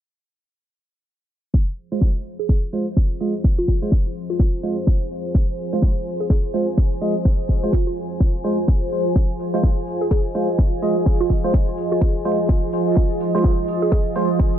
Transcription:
1.54 F3 F4 G#4 C5, kick
1.92 G#3 F4 G#4 C5
2.01 kick
2.10 C5
2.39 G#4
2.49 G#4, kick
2.73 G#3 F4 C5
2.97 kick
3.20 G#3 F4 D#5 G#5
3.44 kick
3.58 F4
3.68 kick
3.82 G#3 F4 C5
3.92 kick
4.30 F4
4.39 kick
4.63 G#3 F4 C5
4.87 kick
5.35 kick
5.73 G#3 F4 C5
5.82 kick
6.20 G#4
6.30 G#4, kick
6.54 G#3 F4 C5
6.78 kick
7.01 G#3 F4 D#5
7.25 kick
7.49 kick
7.63 G#3 F4 C5
7.73 F4, kick
7.87 F4
8.20 kick
8.44 G#3 F4 C5
8.68 kick
9.16 D#5, kick
9.39 open hi-hat
9.54 G#3 F4 C5
9.63 kick
9.87 open hi-hat
10.01 G#4
10.11 G#4, kick
10.35 G#3 F4 C5, open hi-hat
10.59 kick
10.82 G#3 F4 D#5, open hi-hat
11.06 kick
11.20 F4
11.30 kick, open hi-hat
11.44 G#3 F4 C5
11.54 kick
11.78 open hi-hat
11.92 F4
12.01 kick
12.25 G#3 F4 C5, open hi-hat
12.49 kick
12.73 open hi-hat
12.97 kick
13.20 open hi-hat
13.35 G#3 F4 C5
13.44 kick
13.68 open hi-hat
13.82 G#4
13.92 G#4, kick
14.16 G#3 F4 C5, open hi-hat
14.39 kick

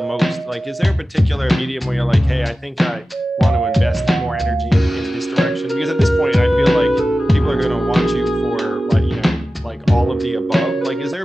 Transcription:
Already playing: D#5
0.19 snare, closed hi-hat
0.52 shaker
0.83 kick, closed hi-hat
1.16 kick, shaker
1.36 C#2
1.50 snare, closed hi-hat
1.81 C2, shaker
2.13 C#2, kick, closed hi-hat
2.46 closed hi-hat, shaker
2.78 snare, closed hi-hat
3.10 C#5, shaker
3.41 F5, kick, closed hi-hat
3.64 C#5
3.75 kick, closed hi-hat, shaker
3.86 D#5
3.94 B1, snare
4.07 D#2 F#5, snare, closed hi-hat
4.29 F5
4.39 D2, shaker
4.71 D#2 C#4 F4 F#4 A#4, kick, closed hi-hat, crash
5.04 shaker
5.36 F4 F#4 A#4 C#5, snare, closed hi-hat
5.69 A#4, shaker
5.99 A#4, kick, closed hi-hat
6.33 B4, kick, shaker
6.52 C#2
6.63 B1 C#4 D#4 F#4 A4, closed hi-hat
6.67 snare
6.96 A1 G#4 A4, shaker
7.20 G#4
7.28 A#1 B3 D4 F#4 G#4, kick, closed hi-hat
7.62 shaker
7.93 B3 D4 F#4 A#4, snare, closed hi-hat
8.26 shaker
8.59 closed hi-hat
8.90 kick, shaker
9.10 A#1, snare
9.23 D2, snare, closed hi-hat
9.55 D2, shaker
9.85 D#2 C#4 F4 F#4 A#4, kick, closed hi-hat
10.20 shaker
10.51 C#4 F4 F#4 A#4 C#5, snare, closed hi-hat
10.81 B4, shaker
10.86 A#4

